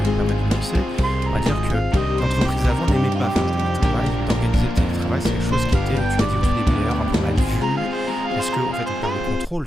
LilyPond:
<<
  \new Staff \with { instrumentName = "Harmonica" } { \time 4/4 \key f \dorian \tempo 4 = 127 r2 c'''8 bes''8 ees''8 f''8 | ees''8 c''8 g'8 bes'8 g'8 g'4.~ | g'4. r2 c''8 | f''8 g''8 d''2 r4 |
\tuplet 3/2 { bes''8 f''8 c''8 bes''8 f''8 c''8 bes''8 f''8 c''8 } c''4 | }
  \new Staff \with { instrumentName = "Tonewheel organ" } { \time 4/4 \key f \dorian r1 | <ees' c''>1 | <d' f' bes'>1 | <d' g' b'>2.~ <d' g' b'>8 <f' aes' c''>8~ |
<f' aes' c''>1 | }
  \new Staff \with { instrumentName = "Steel-string acoustic guitar" } { \time 4/4 \key f \dorian <aes c' f' aes'>8 <c' f' aes'>8 <aes c' f' aes'>8 <c' f' aes'>4. <aes c' f' aes'>8 <c' f' aes'>8 | <c ees g c' d' g'>8 <g c' d' g'>8 <g c' d' g'>8 <g c' g'>4. <g c' d' g'>8 <g c' d' g'>8 | <bes, d f bes d' bes'>8 <f bes d' bes'>8 <f bes d' bes'>8 <f bes d' bes'>4. <f bes d' bes'>8 <f bes d' bes'>8 | <g, d g b d' b'>8 <g b d' b'>8 <g b d' b'>8 <g b d' b'>4. <g b d' b'>8 <c' f' aes'>8 |
<aes c' f' aes'>8 <c' f' aes'>8 <aes c' f' aes'>8 <c' f' aes'>4. <aes c' f' aes'>8 <c' f' aes'>8 | }
  \new Staff \with { instrumentName = "Overdriven electric guitar" } { \time 4/4 \key f \dorian <aes c' f' aes'>4 <aes c' f' aes'>2~ <aes c' f' aes'>8 r8 | <c g c' ees' g'>4. <c g c' ees' g'>2~ <c g c' ees' g'>8 | <bes, d f bes d' bes'>4. <bes, d f bes d' bes'>2~ <bes, d f bes d' bes'>8 | <g, d g b d' g'>4. <g, d g b d' g'>2 <aes c' f' aes'>8~ |
<aes c' f' aes'>4 <aes c' f' aes'>2~ <aes c' f' aes'>8 r8 | }
  \new Staff \with { instrumentName = "Fingered electric bass" } { \clef bass \time 4/4 \key f \dorian aes,,4. r8 c,4 aes,,4 | c,2 g,4 f,4 | bes,,2 f,4 bes,,4 | g,,2 d,4 ees,8 aes,,8 |
r1 | }
  \new DrumStaff \with { instrumentName = "Drums" } \drummode { \time 4/4 cymr8 cymr8 <cymr sn>8 <bd cymr>8 <bd cymr>8 cymr8 <cymr sn>8 cymr8 | <bd cymr>8 <cymr sn>8 <cymr sn>8 <bd cymr sn>8 <bd cymr>8 cymr8 <cymr sn>8 cymr8 | <bd cymr>8 <cymr sn>8 <cymr sn>8 <bd cymr>8 <bd cymr>8 cymr8 <cymr sn>8 cymr8 | <bd cymr>8 cymr8 <cymr sn>8 <bd cymr>8 <bd cymr>8 cymr8 <cymr sn>8 <bd cymr>8 |
r4 r4 r4 r4 | }
>>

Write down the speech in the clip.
va nous permettre de nuancer, on va dire que l'entreprise avant n'aimait pas faire le télétravail. D'organiser le télétravail, c'est quelque chose qui était, tu l'as dit au tout début d'ailleurs, un peu mal vu, parce qu'en en fait on perd le contrôle